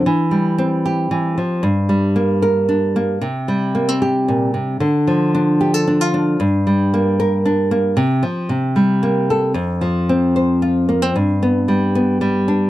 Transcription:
\new Staff \with { instrumentName = "Nylon-string guitar" } { \time 3/4 \key g \dorian \tempo 4 = 114 << { r4 c'8 g'4.~ | g'4 bes8 bes'8 d'8 bes8 | r4 bes16 c'16 g'4. | r4 d'8 g'16 a'16 d'16 f'16 d'8 |
r4 bes8 bes'8 d'8 bes8 | r2 bes8 a'8 | r4 c'8 c''8 f'8 bes16 c'16 | r8 b4 b4 d'8 | } \\ { e8 g4. e8 f8 | g,8 g2~ g8 | c8 g4. bes,8 c8 | d8 f2~ f8 |
g,8 g2~ g8 | c8 f8 c8 g4. | f,8 f2~ f8 | g,4 g4 g4 | } >> }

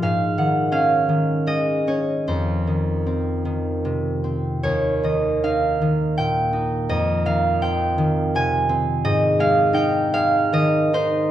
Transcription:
<<
  \new Staff \with { instrumentName = "Harp" } { \time 3/4 \key f \minor \tempo 4 = 80 <ees'' f''>8 ges''8 f''4 ees''8 des''8 | c''2. | des''8 ees''8 f''4 g''4 | ees''8 f''8 g''4 aes''4 |
ees''8 f''8 g''8 f''8 ees''8 c''8 | }
  \new Staff \with { instrumentName = "Harp" } { \clef bass \time 3/4 \key f \minor <aes, aes>8 ees8 des'8 ees8 aes8 des'8 | f,8 ees8 c'8 ees8 c8 c'8 | ees,8 ees8 ees'8 ees8 bes,8 ees'8 | f,8 ees8 c'8 ees8 c8 c'8 |
aes,8 aes8 ees'8 aes8 ees8 ees'8 | }
>>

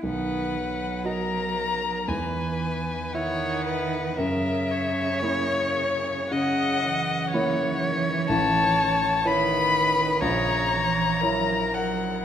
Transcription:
<<
  \new Staff \with { instrumentName = "Violin" } { \time 4/4 \key fis \mixolydian \tempo 4 = 59 fis''4 ais''4 gis''4 fis''4 | e''4 cis''4 fis''4. r8 | \key fis \dorian a''4 b''4 ais''4. fis''8 | }
  \new Staff \with { instrumentName = "Violin" } { \time 4/4 \key fis \mixolydian b'4 ais'4 b'4 cis''8 b'8 | ais'8 cis''4. dis''4 cis''4 | \key fis \dorian cis''4 b'4 cis''4 ais'4 | }
  \new Staff \with { instrumentName = "Grand piano" } { \time 4/4 \key fis \mixolydian b,,4 <fis' dis''>4 e,4 <e' e''>4 | fis,4 <ais e' cis''>4 cis4 <ais e' cis''>4 | \key fis \dorian a,,4 <e' cis''>4 ais,,4 <e' cis''>4 | }
  \new Staff \with { instrumentName = "Cello" } { \clef bass \time 4/4 \key fis \mixolydian dis8 fis4. e4 dis4 | cis2 cis8 e4.~ | \key fis \dorian e4 dis4 cis8 e8 fis8 fis8 | }
>>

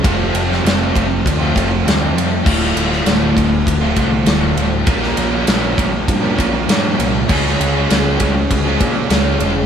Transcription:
<<
  \new Staff \with { instrumentName = "Overdriven electric guitar" } { \time 4/4 \key d \minor \tempo 4 = 99 <f, c f a c' f'>8 <f a c' f'>16 <f a c' f'>16 <f, c f a c' f'>4~ <f, c f a c' f'>16 <f a c' f'>16 <f a c' f'>8 <f, c f a c' f'>8 <f a c' f'>16 <f a c' f'>16 | <d, a, d a f'>8 <a, d a f'>16 <d a f'>16 <d, a, d a f'>4~ <d, a, d a f'>16 <d a f'>16 <a, d a f'>8 <d, a, d a f'>8 <a, d a f'>16 <d a f'>16 | <bes, f bes des' f' bes'>8 <bes des' f' bes'>16 <bes des' f' bes'>16 <bes, f bes des' f' bes'>4~ <bes, f bes des' f' bes'>16 <bes des' f' bes'>16 <bes des' f' bes'>8 <bes, f bes des' f' bes'>8 <bes des' f' bes'>16 <bes des' f' bes'>16 | <cis gis cis' eis' gis'>8 <gis cis' eis' gis'>16 <cis' eis' gis'>16 <cis gis cis' eis' gis'>4~ <cis gis cis' eis' gis'>16 <cis' eis' gis'>16 <gis cis' eis' gis'>8 <cis gis cis' eis' gis'>8 <gis cis' eis' gis'>16 <cis' eis' gis'>16 | }
  \new Staff \with { instrumentName = "Overdriven electric guitar" } { \time 4/4 \key d \minor <f, c f a c' f'>8. <f a c' f'>16 <f, c f a c' f'>8 <f a c' f'>8. <f a c' f'>16 <f a c' f'>16 <f a c' f'>16 <f, c f a c' f'>8 <f a c' f'>8 | <d, a, d a f'>8. <d a f'>16 <d, a, d a f'>8 <a, d a f'>8. <d a f'>16 <a, d a f'>16 <d a f'>16 <d, a, d a f'>8 <a, d a f'>8 | <bes, f bes des' f' bes'>8. <bes des' f' bes'>16 <bes, f bes des' f' bes'>8 <bes des' f' bes'>8. <bes des' f' bes'>16 <bes des' f' bes'>16 <bes des' f' bes'>16 <bes, f bes des' f' bes'>8 <bes des' f' bes'>8 | <cis gis cis' eis' gis'>8. <cis' eis' gis'>16 <cis gis cis' eis' gis'>8 <gis cis' eis' gis'>8. <cis' eis' gis'>16 <gis cis' eis' gis'>16 <cis' eis' gis'>16 <cis gis cis' eis' gis'>8 <gis cis' eis' gis'>8 | }
  \new Staff \with { instrumentName = "Overdriven electric guitar" } { \time 4/4 \key d \minor <f, c f a c' f'>1 | <d, a, d a f'>1 | <bes, f bes des' f' bes'>1 | <cis gis cis' eis' gis'>1 | }
  \new Staff \with { instrumentName = "Picked electric bass" } { \clef bass \time 4/4 \key d \minor f,,8 f,,8 f,,8 f,,8 d,8 f,,8 d,8 f,8 | d,,8 d,,8 d,,8 d,,8 d,,8 c,8 d,,8 d,,8 | bes,,8 bes,,8 bes,,8 bes,,8 g,8 bes,,8 g,8 c,8 | cis,8 cis,8 cis,8 cis,8 cis,8 bes,8 cis,8 e,,8 | }
  \new DrumStaff \with { instrumentName = "Drums" } \drummode { \time 4/4 <bd cymr>8 cymr16 sn16 <cymr sn>8 <bd cymr>8 <bd cymr>8 <bd cymr>8 <cymr sn>8 cymr8 | <cymc bd>16 sn16 cymr16 sn16 <cymr sn>8 <bd cymr>8 <bd cymr>8 <bd cymr>8 <cymr sn>8 cymr8 | <bd cymr>16 sn16 cymr8 <cymr sn>8 <bd cymr>8 <bd cymr>8 <bd cymr>8 <cymr sn>8 cymr8 | <cymc bd>16 sn16 cymr8 <cymr sn>8 <bd cymr>8 <bd cymr>8 <bd cymr>8 <cymr sn>8 cymr8 | }
>>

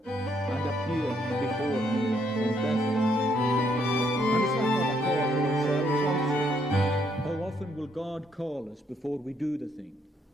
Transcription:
<<
  \new Staff \with { instrumentName = "Violin" } { \time 4/4 \key g \major \tempo 4 = 144 g''4 b''4 a''4 g''4 | fis''4 e''4 fis''8 g''8 a''4 | b''4 d'''4 c'''4 a''4 | g''4 g''8 a''8 b''8 a''16 g''16 fis''4 |
g''8 r2. r8 | }
  \new Staff \with { instrumentName = "Violin" } { \time 4/4 \key g \major b'8 d''8 b'8 d''8 b'8 d''8 b'8 d''8 | c''8 a'8 c''8 a'8 c''8 a'8 c''8 a'8 | g'8 b'8 g'8 b'8 a'8 g'8 a'8 g'8 | a'8 g'8 a'8 g'8 a'8 fis'8 a'8 fis'8 |
b'8 r2. r8 | }
  \new Staff \with { instrumentName = "Viola" } { \time 4/4 \key g \major b8 d'8 b8 d'8 b8 d'8 b8 d'8 | a8 c'8 a8 c'8 a8 c'8 a8 c'8 | b8 d'8 b8 d'8 a8 c'8 a8 c'8 | d'8 c'8 d'8 c'8 d'8 c'8 d'8 c'8 |
d'8 r2. r8 | }
  \new Staff \with { instrumentName = "Cello" } { \clef bass \time 4/4 \key g \major g,2 b,2 | a,1 | b,2 c2 | d2.~ d8 r8 |
g,8 r2. r8 | }
>>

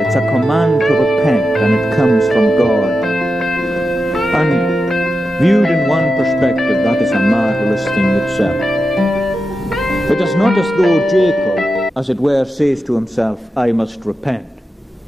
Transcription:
<<
  \new Staff \with { instrumentName = "Electric slide guitar" } { \time 4/4 \key c \mixolydian \tempo 4 = 81 e''8 r8 d''4 c''4 d''4 | c''8 c''4 bes'4 c''4 e''8~ | e''8. d''8. c''4 c''4 d''8~ | d''8 r8 c''4 bes'8 d''4 e''8 | }
  \new Staff \with { instrumentName = "Steel-string acoustic guitar" } { \time 4/4 \key c \mixolydian a,16 e'16 a'16 e'16 a'16 c'16 e'16 a'16 a,16 e'16 a'16 e'16 a'16 c'16 e'16 a'16 | f16 f'16 c''16 f'16 c''16 c'16 f'16 c''16 f16 f'16 c''16 f'16 c''16 c'16 f'16 c''16 | c16 e'16 c''16 e'16 c''16 d'16 e'16 c''16 c16 e'16 c''16 e'16 c''16 d'16 e'16 c''16 | g16 g'16 bes'16 g'16 bes'16 d'16 g'16 bes'16 g16 g'16 bes'16 g'16 bes'16 d'16 g'16 bes'16 | }
>>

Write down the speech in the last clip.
It's a command to repent, and it comes from God. And viewed in one perspective, that is a marvelous thing itself. It is not as though Jacob, as it were, says to himself, I must repent.